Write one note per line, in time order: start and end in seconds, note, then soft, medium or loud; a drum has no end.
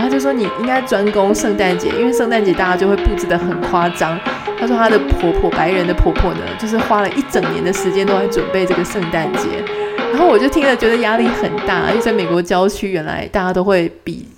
0.03 0.34 G#4 medium
0.12 0.72 G#1 medium
0.12 kick soft
0.12 ride medium
0.33 0.38 A#4 medium
0.44 0.64 C5 medium
0.44 hi-hat pedal soft
0.44 ride medium
0.64 0.76 D#5 medium
0.64 ride soft
0.75 1.36 D#2 medium
0.75 0.95 C5 medium
0.75 kick soft
0.75 ride medium
1.07 hi-hat pedal soft
1.07 ride medium
1.29 1.61 D#4 medium
1.38 1.99 D#2 medium
1.38 kick soft
1.38 ride soft
1.61 1.72 G4 medium
1.70 1.90 A4 medium
1.70 hi-hat pedal soft
1.70 ride medium
1.90 2.21 A#4 loud
1.90 ride medium
2.02 2.63 A#1 medium
2.02 kick soft
2.25 2.47 G4 medium
2.34 hi-hat pedal soft
2.34 ride medium
2.47 2.55 D4 medium
2.54 snare soft
2.54 ride soft
2.59 3.79 F4 medium
2.66 3.27 A#1 medium
2.66 kick soft
2.66 ride medium
2.98 hi-hat pedal soft
2.98 ride medium
3.17 ride soft
3.29 3.90 F1 medium
3.41 high tom soft
3.51 floor tom medium
3.61 snare soft
3.61 hi-hat pedal soft
3.82 kick medium
3.82 crash medium
3.94 4.24 D#2 medium
3.94 kick soft
4.26 4.56 C#2 medium
4.26 kick soft
4.26 snare medium
4.26 hi-hat pedal soft
4.26 ride medium
4.45 4.58 G#4 medium
4.45 ride soft
4.57 4.88 F2 medium
4.57 4.77 G4 medium
4.57 kick soft
4.57 ride medium
4.80 4.90 A#3 medium
4.89 4.99 C#2 medium
4.89 5.10 C#4 medium
4.89 kick soft
4.89 snare medium
4.89 hi-hat pedal medium
4.89 ride medium
4.98 5.09 A#1 medium
5.08 5.19 G1 medium
5.08 5.21 F4 medium
5.08 ride soft
5.20 5.51 D#2 medium
5.20 kick soft
5.20 ride medium
5.25 5.42 G4 medium
5.43 5.53 G#4 medium
5.52 5.83 A#1 medium
5.52 kick soft
5.52 snare medium
5.52 hi-hat pedal medium
5.52 ride medium
5.57 5.74 F4 medium
5.72 5.85 D4 medium
5.72 snare soft
5.72 ride soft
5.84 6.15 C2 medium
5.84 kick soft
5.84 ride medium
5.88 6.05 D#4 medium
6.07 6.13 G4 medium
6.15 6.47 C#2 medium
6.15 kick soft
6.15 snare medium
6.15 hi-hat pedal soft
6.15 ride medium
6.35 ride soft
6.47 6.79 D#2 medium
6.47 kick soft
6.47 ride medium
6.79 7.10 C2 medium
6.79 kick soft
6.79 snare medium
6.79 hi-hat pedal medium
6.79 ride medium
6.98 ride soft
7.11 7.42 C#2 medium
7.11 kick soft
7.11 ride medium
7.33 7.44 F#4 medium
7.43 7.74 D#2 medium
7.43 kick soft
7.43 snare medium
7.43 hi-hat pedal soft
7.43 ride medium
7.48 7.76 G4 medium
7.75 8.06 G2 medium
7.75 8.06 G4 medium
7.75 kick soft
7.75 ride medium
8.07 8.38 G#2 medium
8.07 8.38 A#4 medium
8.07 kick soft
8.07 snare medium
8.07 hi-hat pedal medium
8.07 ride medium
8.38 8.70 G2 medium
8.38 8.70 C#5 medium
8.38 kick soft
8.38 ride medium
8.71 9.02 A#2 medium
8.71 kick soft
8.71 snare medium
8.71 hi-hat pedal medium
8.71 ride medium
8.90 ride soft
9.02 9.33 G#2 medium
9.02 kick soft
9.02 ride medium
9.25 9.35 F#4 medium
9.34 9.65 F#2 medium
9.34 kick soft
9.34 snare medium
9.34 hi-hat pedal medium
9.34 ride medium
9.38 9.66 G#4 medium
9.53 ride soft
9.66 9.97 D#2 medium
9.66 9.97 G#4 medium
9.66 kick soft
9.66 ride medium
9.97 10.29 C#2 medium
9.97 kick soft
9.97 snare medium
9.97 hi-hat pedal soft
9.97 ride medium
10.02 10.30 A#4 medium
10.09 snare soft
10.17 snare soft
10.17 ride soft
10.29 10.47 C2 medium
10.29 10.61 C5 medium
10.29 kick soft
10.29 ride medium
10.48 10.55 C2 soft
10.61 10.92 A#1 medium
10.61 kick soft
10.61 snare medium
10.61 hi-hat pedal medium
10.61 ride medium
10.81 snare soft
10.81 ride soft
10.94 11.25 G#1 medium
10.94 kick soft
10.94 ride medium
11.16 11.27 F#4 medium
11.25 11.57 C2 medium
11.25 kick soft
11.25 snare medium
11.25 hi-hat pedal medium
11.25 ride medium
11.31 11.58 G#4 loud
11.58 11.88 D#2 medium
11.58 kick soft
11.58 snare soft
11.58 ride medium
11.63 11.90 G4 medium
11.77 kick medium
11.89 12.20 A#1 medium
11.89 kick soft
11.89 snare medium
11.89 hi-hat pedal medium
11.89 ride medium
11.94 12.21 A#4 medium
12.08 ride soft
12.21 12.35 C2 medium
12.21 12.35 C#5 medium
12.21 kick soft
12.21 ride medium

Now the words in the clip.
他就说你应该专攻圣诞节，因为圣诞节大家就会布置得很夸张。他说他的婆婆，白人的婆婆呢，就是花了一整年的时间都在准备这个圣诞节。然后我就听了，觉得压力很大，因为在美国郊区，原来大家都会比。